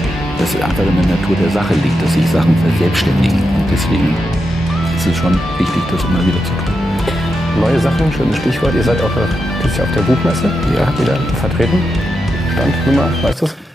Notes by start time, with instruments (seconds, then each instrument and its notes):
0.04 picked electric bass D2, distorted electric guitar D3, kick, crash
0.37 snare, crash
0.70 picked electric bass E1, distorted electric guitar E2, kick, crash
1.02 picked electric bass G1, distorted electric guitar G2, kick, crash
1.37 crash
1.69 picked electric bass E1, distorted electric guitar E2, snare
1.88 snare
2.05 snare
2.21 snare
2.36 high tom
2.52 high tom
2.68 picked electric bass D2, distorted electric guitar D3, high tom
2.85 mid tom
3.01 picked electric bass G1, distorted electric guitar G2, mid tom
3.18 mid tom
3.35 mid tom
3.51 mid tom
3.67 picked electric bass E1, distorted electric guitar E2, mid tom
3.84 floor tom
4.00 picked electric bass A1, distorted electric guitar A2, floor tom
4.16 floor tom
4.32 picked electric bass E1, distorted electric guitar E2, kick, crash
4.66 lead electric guitar E5, ride
5.00 ride
5.33 picked electric bass D2, distorted electric guitar D3, lead electric guitar D5, kick, ride
5.66 snare, ride
6.00 picked electric bass E1, distorted electric guitar E2, lead electric guitar B4, kick, ride
6.19 snare
6.33 ride
6.67 picked electric bass G1, distorted electric guitar G2, lead electric guitar A4, kick, ride
6.99 picked electric bass E1, distorted electric guitar E2, lead electric guitar E4, kick, ride
7.33 lead electric guitar D4, ride
7.65 lead electric guitar G4, ride
7.98 picked electric bass D2, distorted electric guitar D3, kick, ride
8.32 lead electric guitar G5, snare, ride
8.49 lead electric guitar D5
8.64 picked electric bass E1, distorted electric guitar E2, lead electric guitar G5, kick, ride
8.83 lead electric guitar G5, snare
8.98 lead electric guitar D5, ride
9.17 lead electric guitar G5
9.30 picked electric bass G1, distorted electric guitar G2, lead electric guitar G5, kick, ride
9.50 lead electric guitar D5
9.64 picked electric bass E1, distorted electric guitar E2, lead electric guitar G5, kick, ride
9.98 lead electric guitar E5, ride
10.30 ride
10.63 picked electric bass D2, distorted electric guitar D3, kick, ride
10.96 snare, ride
11.28 picked electric bass E1, distorted electric guitar E2, kick, ride
11.62 lead electric guitar B5, ride
11.82 lead electric guitar A#5
11.95 picked electric bass G1, distorted electric guitar G2, kick, ride
11.99 lead electric guitar A5
12.15 lead electric guitar B5
12.28 picked electric bass E1, distorted electric guitar E2, kick, ride
12.33 lead electric guitar A5
12.49 lead electric guitar G5
12.61 ride
12.65 lead electric guitar A5
12.81 lead electric guitar G5
12.94 lead electric guitar E5, ride
13.13 lead electric guitar G5
13.27 picked electric bass D2, distorted electric guitar D3, lead electric guitar E5, kick, ride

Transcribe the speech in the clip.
das einfach in der Natur der Sache liegt, dass sich Sachen verselbstständigen und deswegen ist es schon wichtig, das immer wieder zu tun. Neue Sachen, schönes Stichwort. Ihr seid auch äh, dieses Jahr auf der Buchmesse ja. wieder vertreten. Standnummer, weißt du es?